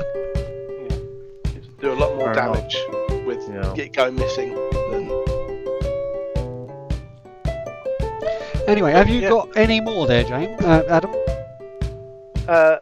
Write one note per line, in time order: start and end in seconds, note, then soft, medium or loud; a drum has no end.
0.00 0.31 A2 medium
0.00 0.14 G4 soft
0.00 1.46 C#5 medium
0.14 0.35 G4 soft
0.34 0.85 A2 medium
0.34 0.68 G4 medium
0.34 kick medium
0.69 1.78 G4 soft
0.89 1.40 A2 medium
0.89 kick medium
1.44 1.95 A2 medium
1.44 kick medium
1.78 2.32 G4 soft
1.84 2.01 A4 medium
1.98 2.49 A2 medium
1.98 2.18 C5 medium
1.98 kick medium
2.20 2.73 E5 loud
2.33 2.56 G4 soft
2.54 3.04 A2 medium
2.54 3.10 G4 medium
2.54 kick medium
2.74 2.91 C5 medium
2.88 4.50 E4 soft
2.92 3.09 C5 loud
3.08 3.58 A2 medium
3.08 3.27 G4 medium
3.08 kick medium
3.30 3.57 A4 medium
3.62 4.13 A2 medium
3.62 kick medium
3.97 4.36 G4 soft
4.17 4.68 A2 medium
4.17 4.37 C5 loud
4.17 kick medium
4.38 4.55 G4 medium
4.52 4.70 E4 soft
4.56 4.73 C5 medium
4.71 5.22 A2 medium
4.71 4.92 C5 loud
4.71 kick medium
4.92 5.10 G4 medium
5.06 6.88 E4 soft
5.06 5.27 C5 medium
5.26 5.77 A2 medium
5.26 5.46 C5 medium
5.26 kick medium
5.48 5.65 G4 medium
5.66 5.83 C5 medium
5.80 6.31 A2 medium
5.80 kick medium
5.84 6.38 C#5 loud
6.14 6.88 G4 soft
6.35 6.68 B2 medium
6.35 kick medium
6.68 6.90 C#3 medium
6.90 7.41 D3 medium
6.90 7.47 D5 medium
6.90 kick medium
7.25 8.87 F#4 soft
7.45 7.96 D3 medium
7.45 7.65 E5 loud
7.45 kick medium
7.66 7.83 D5 medium
7.85 8.02 C5 medium
8.00 8.50 D3 medium
8.00 8.19 A4 medium
8.00 kick medium
8.22 8.38 E5 loud
8.34 8.59 A4 soft
8.40 8.57 D5 medium
8.54 9.05 D3 medium
8.54 kick medium
8.59 8.75 C5 medium
8.78 8.94 A4 medium
8.89 9.07 F#4 soft
8.96 9.10 A4 loud
9.09 9.60 D3 medium
9.09 9.65 D5 medium
9.09 kick medium
9.43 11.05 F#4 soft
9.64 10.15 D3 medium
9.64 kick medium
9.70 9.85 E5 medium
9.87 10.03 D5 loud
10.04 10.20 C5 loud
10.18 10.69 D3 medium
10.18 kick medium
10.23 10.39 A4 loud
10.42 10.58 E5 loud
10.53 10.75 A4 soft
10.58 10.75 D5 medium
10.72 11.23 D3 medium
10.72 10.92 C5 medium
10.72 kick medium
10.94 11.11 A4 medium
11.06 11.25 F#4 medium
11.13 11.41 C5 medium
11.27 11.77 A2 medium
11.27 12.59 E5 medium
11.27 kick medium
11.60 12.59 G4 soft
11.81 12.32 A2 medium
11.81 kick medium
12.34 12.59 A2 medium
12.34 kick medium